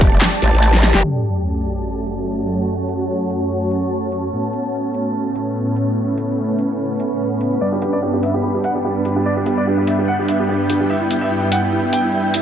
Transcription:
Already playing: wobble bass E1, ambient pad G4 D5 A5
0.01 kick, open hi-hat
0.22 snare, clap, closed hi-hat
0.42 wobble bass A1, closed hi-hat
0.53 wobble bass A1
0.63 closed hi-hat
0.74 snare
0.83 snare, open hi-hat
0.94 wobble bass F#1, brass ensemble G3 D4 G4, snare
1.04 supersaw synth F#2 F#3 A3 C#4, ambient pad F#4, crash, sub drop
1.24 closed hi-hat
1.37 ambient pad C#5
1.65 closed hi-hat
2.06 closed hi-hat
2.47 closed hi-hat
2.89 closed hi-hat
3.30 closed hi-hat
3.71 closed hi-hat
4.12 closed hi-hat
4.33 supersaw synth A2 A3 B3, ambient pad C#4
4.45 ambient pad B4
4.53 closed hi-hat
4.94 closed hi-hat
5.35 closed hi-hat
5.76 closed hi-hat
6.17 closed hi-hat
6.59 closed hi-hat
7.00 closed hi-hat
7.41 closed hi-hat
7.61 supersaw synth G2 G3 D4, ambient pad D4, grand piano D5
7.72 grand piano G4
7.82 grand piano G4, closed hi-hat
7.93 grand piano D5
8.02 grand piano G4
8.07 ambient pad G5
8.13 grand piano G4
8.23 grand piano E5, closed hi-hat
8.34 grand piano G4
8.43 grand piano G4
8.54 grand piano G4
8.64 grand piano F#5, closed hi-hat
8.75 grand piano G4
8.85 grand piano G4
9.05 grand piano G4, closed hi-hat
9.16 grand piano G4
9.26 grand piano D5
9.37 grand piano G4
9.46 grand piano G4, closed hi-hat
9.57 grand piano D5
9.67 grand piano G4
9.78 grand piano G4
9.87 grand piano E5, closed hi-hat
9.98 grand piano G4
10.08 grand piano F#5
10.19 grand piano G4
10.28 grand piano E5, closed hi-hat
10.39 grand piano G4
10.49 grand piano G4
10.69 grand piano G4, closed hi-hat
10.80 grand piano G4
10.90 ambient pad G3, supersaw synth E4, grand piano E5
10.95 ambient pad E4
11.01 grand piano E4
11.10 grand piano E4, closed hi-hat
11.21 grand piano E5
11.31 grand piano E4
11.42 grand piano E4
11.51 grand piano F#5, closed hi-hat
11.62 grand piano E4
11.72 grand piano E4
11.83 grand piano E4
11.93 grand piano G5, closed hi-hat
12.04 grand piano E4
12.13 grand piano E4
12.34 grand piano E4, closed hi-hat

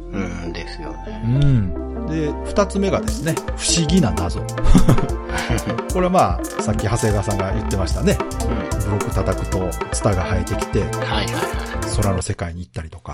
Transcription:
Already playing: sub bass F1, analog synth pad F4 A4 C5 D5
0.00 analog synth pad E5
0.09 analog synth pad A5
0.15 acid bass A3
0.24 analog synth pad G5
0.35 acid bass F4
0.46 acid bass F4
0.86 acid bass E4
1.06 acid bass A3
1.27 acid bass F4
1.35 sub bass C2, analog synth pad C4, acid bass E4
1.40 analog synth pad G4
1.65 analog synth pad D5
1.70 analog synth pad A#4
1.76 acid bass E4
1.96 acid bass A#3
2.16 acid bass E4
2.27 acid bass E4
2.47 acid bass D4
2.56 acid bass A#3
2.76 acid bass A#3
2.88 acid bass E4
2.97 acid bass A3, analog synth pad A3
3.05 analog synth pad A4, kick, cross-stick, closed hi-hat
3.10 analog synth pad C5, closed hi-hat
3.12 closed hi-hat
3.14 acid bass E4, analog synth pad G5, closed hi-hat
3.17 closed hi-hat
3.19 closed hi-hat
3.22 closed hi-hat
3.25 acid bass E4, closed hi-hat, shaker
3.37 cross-stick, closed hi-hat
3.48 kick, cross-stick
3.68 sub bass A1, acid bass E4, closed hi-hat
3.77 cross-stick
3.88 acid bass A3, kick
3.97 closed hi-hat
4.08 sub bass A1, acid bass E4
4.17 acid bass E4, cross-stick, closed hi-hat
4.29 kick
4.37 sub bass A#2, cross-stick
4.49 closed hi-hat
4.58 analog synth pad A#3, acid bass E4, cross-stick
4.65 analog synth pad F4, kick
4.78 acid bass A#3, analog synth pad D5, closed hi-hat
4.89 cross-stick, shaker
4.98 acid bass F4, cross-stick
5.09 acid bass F4, kick, closed hi-hat
5.29 sub bass A#1, cross-stick
5.38 closed hi-hat
5.49 acid bass E4, kick
5.58 closed hi-hat, shaker
5.69 sub bass A#2, acid bass A#3, cross-stick
5.78 cross-stick
5.90 acid bass F4, kick, closed hi-hat, shaker
5.98 sub bass F1, acid bass F4, cross-stick
6.19 closed hi-hat
6.30 analog synth pad E5 G5, kick
6.39 acid bass E4, cross-stick
6.42 cross-stick
6.44 cross-stick, shaker
6.47 cross-stick
6.50 cross-stick, closed hi-hat
6.52 cross-stick
6.54 cross-stick
6.57 cross-stick
6.59 acid bass A3, analog synth pad A5, cross-stick
6.70 kick
6.72 kick
6.75 kick
6.77 acid bass F4, kick, cross-stick, closed hi-hat
6.90 sub bass F1, acid bass F4
6.99 closed hi-hat
7.02 closed hi-hat
7.05 closed hi-hat
7.08 cross-stick, closed hi-hat
7.10 kick, closed hi-hat
7.15 closed hi-hat
7.17 closed hi-hat
7.31 sub bass F1, acid bass E4, closed hi-hat
7.39 cross-stick
7.51 acid bass A3, kick, cross-stick
7.53 cross-stick
7.55 cross-stick
7.57 sub bass C2, cross-stick
7.60 cross-stick
7.62 cross-stick
7.65 cross-stick
7.68 acid bass F4, cross-stick, closed hi-hat
7.80 analog synth pad C4 G4, acid bass E4
7.88 analog synth pad D5, kick, closed hi-hat
7.93 closed hi-hat
7.95 closed hi-hat
7.98 closed hi-hat
8.00 closed hi-hat
8.03 closed hi-hat
8.06 closed hi-hat
8.08 closed hi-hat, shaker
8.13 analog synth pad A#4
8.20 acid bass E4, cross-stick
8.31 kick, closed hi-hat
8.33 kick
8.37 acid bass A#3, kick, closed hi-hat
8.40 kick
8.44 kick
8.47 kick
8.51 sub bass C2, cross-stick
8.60 acid bass E4, cross-stick
8.72 acid bass E4, kick, closed hi-hat
8.74 kick
8.77 kick
8.80 kick, shaker
8.84 kick
8.87 kick
8.92 acid bass D4
9.00 acid bass A#3, cross-stick, closed hi-hat
9.12 sub bass G1, kick, shaker
9.21 sub bass A1, acid bass A#3, cross-stick
9.32 acid bass E4, cross-stick, closed hi-hat
9.38 analog synth pad A3, closed hi-hat
9.45 closed hi-hat
9.50 acid bass E4, analog synth pad G5, kick, cross-stick, closed hi-hat
9.55 analog synth pad A4
9.61 acid bass E4
9.72 analog synth pad C5, shaker
9.81 cross-stick
9.92 kick, cross-stick
10.01 acid bass E4
10.12 sub bass A1, closed hi-hat, mid tom
10.21 acid bass A3, cross-stick
10.33 kick
10.41 acid bass E4
10.47 closed hi-hat
10.53 sub bass A1, acid bass E4
10.62 cross-stick, closed hi-hat
10.73 kick
10.82 sub bass A#2, cross-stick
10.93 acid bass E4, closed hi-hat
11.02 analog synth pad A#3, cross-stick
11.09 acid bass A#3, analog synth pad F4, kick
11.28 closed hi-hat
11.33 acid bass F4, cross-stick, shaker
11.35 shaker
11.39 acid bass F4, cross-stick, shaker
11.42 shaker
11.46 shaker
11.49 shaker
11.53 kick, closed hi-hat
11.59 analog synth pad D5, closed hi-hat
11.66 closed hi-hat
11.74 sub bass A#1, cross-stick, mid tom
11.76 mid tom
11.78 mid tom
11.80 acid bass E4, closed hi-hat, mid tom
11.82 mid tom
11.85 mid tom
11.88 mid tom
11.91 kick, mid tom
12.03 acid bass A#3, closed hi-hat, shaker
12.14 sub bass A#2

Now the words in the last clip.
うんですよねう。ん。で、二つ目がですね、不思議な謎。これはまあ、さっき長谷川さんが言ってましたね。うん。ブロック叩くとツタが生えてきて、はいはいはい。空の世界に行ったりとか。